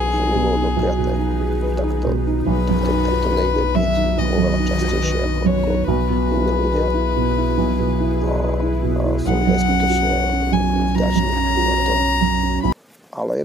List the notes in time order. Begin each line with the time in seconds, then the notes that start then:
Already playing: B1 B2 D#4 G#4 B4
0.13 D#4
0.34 B2
0.55 D#4
0.77 B1
0.98 B2
1.18 D#4
1.40 G#4
1.62 B4
1.83 D#4
2.05 B2
2.26 D#4
2.47 B1 D#3 F#4 B4
2.70 F#2
2.91 D#4
3.11 F#4
3.32 B4
3.53 D#4
3.75 F#2 E5
3.96 D#4
4.17 B1 D#5
4.37 F#2
4.58 D#4
4.81 F#4
5.02 B4
5.24 D#4
5.45 F#2 C#5
5.67 D#4
5.87 B1 E4 G#4 B4
6.10 B2
6.31 E4
6.52 G#4
6.73 B4
6.94 E4
7.16 B2
7.37 E4
7.58 B1
7.79 B2
8.00 E4
8.22 G#4
8.43 B4
8.62 E4
8.83 B2
9.05 E4
9.25 B1 C#4 F#4 C#5 F#5
9.47 F#2
9.68 C#4
9.90 F#4
10.10 C#5
10.32 C#4
10.52 F#2 G#5
10.75 C#4
10.95 B1 A#5
11.16 F#2
11.36 C#4
11.57 F#4
11.78 C#5
11.99 C#4
12.21 F#2
12.43 C#4
12.64 B1 B5